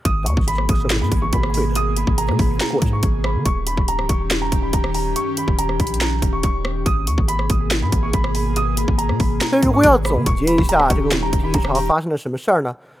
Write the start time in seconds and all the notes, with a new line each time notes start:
0.05 G#1 B2 A#3 G#4 D#6, kick, closed hi-hat
0.26 D#2 C#6, closed hi-hat
0.37 G#1, kick
0.48 B5, closed hi-hat
0.58 cross-stick
0.69 G#1 D#6, kick, closed hi-hat
0.90 snare, clap, closed hi-hat
1.01 G#2 B5
1.12 G#1, kick, closed hi-hat
1.22 C#6
1.33 G#1 B5, kick, closed hi-hat
1.43 cross-stick
1.54 B5, open hi-hat
1.75 D#6, closed hi-hat
1.96 B5, closed hi-hat
2.07 G#1, kick
2.18 A#5, closed hi-hat
2.29 B2, cross-stick
2.39 G#1 B5, kick, open hi-hat
2.60 A#5, snare, clap, closed hi-hat
2.82 G#2, kick, closed hi-hat
2.93 C#6
3.03 G#1, kick, closed hi-hat
3.24 B5, cross-stick
3.35 D#3
3.45 D#1 D#3 C#4 G4 C#6, kick, closed hi-hat
3.67 B5, closed hi-hat
3.77 D#1, kick
3.88 A#5, closed hi-hat
3.99 C#1, cross-stick
4.09 D#1 C#6, kick, closed hi-hat
4.31 snare, clap, closed hi-hat
4.42 A#5
4.52 D#1, kick, closed hi-hat
4.62 B5
4.73 D#1 A#5, kick, closed hi-hat
4.84 cross-stick
4.94 A#5, open hi-hat
5.16 C#6, closed hi-hat
5.37 B5, closed hi-hat
5.48 D#1, kick
5.59 A#5, closed hi-hat
5.69 cross-stick
5.80 A#1 B5, kick, closed hi-hat
5.87 closed hi-hat
5.94 closed hi-hat
6.01 A#5, snare, clap, closed hi-hat
6.22 D#1, kick, closed hi-hat
6.33 C#6
6.43 D#1 C#6, kick, closed hi-hat
6.65 cross-stick
6.86 G#1 B2 A#3 G#4 D#6, kick, closed hi-hat
7.07 D#2 C#6, closed hi-hat
7.18 G#1, kick
7.28 B5, closed hi-hat
7.39 cross-stick
7.50 G#1 D#6, kick, closed hi-hat
7.71 snare, clap, closed hi-hat
7.82 G#2 B5
7.92 G#1, kick, closed hi-hat
8.03 C#6
8.13 G#1 B5, kick, closed hi-hat
8.24 cross-stick
8.35 B5, open hi-hat
8.56 D#6, closed hi-hat
8.77 B5, closed hi-hat
8.88 G#1, kick
8.98 A#5, closed hi-hat
9.09 B2, cross-stick
9.20 G#1 B5, kick, open hi-hat
9.41 A#5, snare, clap, closed hi-hat
9.63 G#2, kick, closed hi-hat
9.73 C#6
9.84 G#1, kick, closed hi-hat
10.05 B5, cross-stick
10.16 D#3
10.26 D#1 D#3 C#4 G4 C#6, kick, closed hi-hat
10.47 B5, closed hi-hat
10.58 D#1, kick
10.69 A#5, closed hi-hat
10.80 C#1, cross-stick
10.90 D#1 C#6, kick, closed hi-hat
11.11 snare, clap, closed hi-hat
11.22 A#5
11.33 D#1, kick, closed hi-hat
11.43 B5
11.54 D#1 A#5, kick, closed hi-hat
11.65 cross-stick
11.75 A#5, open hi-hat